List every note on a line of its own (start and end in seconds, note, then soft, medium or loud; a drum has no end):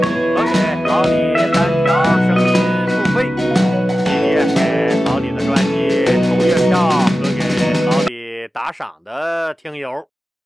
0.02 0.36 E2 medium
0.02 0.86 E2 medium
0.02 0.37 B2 medium
0.02 0.37 E3 medium
0.02 0.36 B3 medium
0.02 0.36 E4 medium
0.02 0.34 G#4 medium
0.02 0.37 C#5 medium
0.02 kick loud
0.02 snare soft
0.36 0.52 E3 soft
0.36 0.53 B3 soft
0.36 0.54 E4 soft
0.36 0.53 G#4 soft
0.36 0.89 B4 medium
0.36 snare soft
0.46 snare soft
0.53 0.86 E3 soft
0.53 0.87 B3 soft
0.53 0.86 E4 soft
0.53 0.85 G#4 medium
0.53 kick medium
0.53 snare medium
0.53 hi-hat pedal medium
0.85 1.38 E3 soft
0.85 1.37 B3 soft
0.85 1.36 E4 soft
0.85 1.35 G#4 soft
0.85 1.33 D#5 medium
0.85 snare soft
1.04 1.47 D#2 medium
1.04 kick loud
1.04 snare soft
1.35 1.52 E3 soft
1.35 1.53 B3 soft
1.35 1.54 E4 soft
1.35 1.54 G#4 soft
1.35 1.40 E5 medium
1.35 snare soft
1.53 1.97 C#2 medium
1.53 2.04 E3 medium
1.53 2.03 B3 medium
1.53 2.05 E4 medium
1.53 2.05 G#4 medium
1.53 1.62 E5 medium
1.53 kick medium
1.53 snare medium
1.53 hi-hat pedal medium
1.86 2.38 F#5 medium
1.86 snare soft
2.04 2.87 B1 medium
2.04 2.37 B2 medium
2.04 2.37 F#3 medium
2.04 2.37 B3 medium
2.04 2.36 D#4 medium
2.04 2.35 F#4 medium
2.04 kick loud
2.04 snare soft
2.36 2.52 B3 soft
2.36 2.53 D#4 soft
2.36 2.54 F#4 medium
2.36 2.44 D#5 medium
2.36 snare soft
2.45 2.55 D#5 medium
2.45 snare soft
2.53 2.87 F#3 soft
2.53 2.87 B3 medium
2.53 2.87 D#4 medium
2.53 2.86 F#4 medium
2.53 2.86 B4 medium
2.53 kick medium
2.53 snare medium
2.53 hi-hat pedal medium
2.87 3.39 B3 soft
2.87 3.37 D#4 soft
2.87 3.36 F#4 soft
2.87 3.84 B4 medium
2.87 snare soft
3.05 3.48 C#2 medium
3.05 kick loud
3.05 snare soft
3.37 3.54 B3 soft
3.37 3.55 D#4 soft
3.37 3.55 F#4 medium
3.37 snare soft
3.51 4.05 F#3 medium
3.51 3.55 F5 medium
3.55 3.98 B1 medium
3.55 4.05 B3 medium
3.55 4.06 D#4 medium
3.55 4.06 F#4 medium
3.55 3.72 F#5 medium
3.55 kick medium
3.55 snare loud
3.55 hi-hat pedal medium
3.73 3.89 C#5 medium
3.89 4.04 F#5 medium
3.89 snare soft
3.98 snare soft
4.05 4.88 A1 medium
4.05 4.38 A2 medium
4.05 4.39 E3 medium
4.05 4.39 A3 medium
4.05 4.39 C#4 medium
4.05 4.37 A4 medium
4.05 4.22 F#5 medium
4.05 kick loud
4.05 snare soft
4.22 4.38 C#5 medium
4.38 4.55 A3 medium
4.38 4.56 C#4 medium
4.38 4.56 A4 medium
4.38 4.55 F#5 medium
4.38 snare soft
4.48 snare soft
4.55 4.89 E3 medium
4.55 4.89 A3 medium
4.55 4.88 C#4 medium
4.55 5.52 G4 medium
4.55 4.87 A4 medium
4.55 5.53 E5 medium
4.55 kick medium
4.55 snare loud
4.55 hi-hat pedal medium
4.88 5.40 A3 soft
4.88 5.39 C#4 medium
4.88 5.37 A4 medium
4.88 snare soft
5.06 5.88 E1 medium
5.06 kick loud
5.06 snare soft
5.39 5.56 A3 soft
5.39 5.57 C#4 medium
5.39 5.56 A4 medium
5.39 snare soft
5.56 6.06 E3 medium
5.56 6.07 A3 medium
5.56 6.07 C#4 medium
5.56 6.07 A4 medium
5.56 kick medium
5.56 snare loud
5.56 hi-hat pedal medium
5.89 snare soft
6.06 6.48 B1 medium
6.06 6.39 B2 medium
6.06 6.40 F#3 medium
6.06 6.40 B3 medium
6.06 6.40 D#4 medium
6.06 6.39 F#4 medium
6.06 kick loud
6.06 snare medium
6.23 snare soft
6.40 6.56 B3 medium
6.40 6.57 D#4 soft
6.40 6.57 F#4 medium
6.40 snare medium
6.48 snare soft
6.57 7.00 B1 medium
6.57 6.90 F#3 medium
6.57 6.90 B3 medium
6.57 6.89 D#4 medium
6.57 6.88 F#4 medium
6.57 kick medium
6.57 snare medium
6.57 hi-hat pedal medium
6.74 snare medium
6.89 7.40 B3 medium
6.89 7.39 D#4 medium
6.89 7.37 F#4 medium
6.89 snare medium
6.99 snare medium
7.07 7.50 C#2 medium
7.07 kick loud
7.07 snare medium
7.24 snare medium
7.39 7.56 B3 soft
7.39 7.57 D#4 soft
7.39 7.57 F#4 medium
7.39 snare medium
7.49 snare medium
7.56 8.00 D#2 medium
7.56 8.07 F#3 medium
7.56 8.06 B3 medium
7.56 8.07 D#4 medium
7.56 8.08 F#4 medium
7.56 kick medium
7.56 snare medium
7.56 hi-hat pedal medium
7.74 snare medium
7.91 snare medium
7.99 snare medium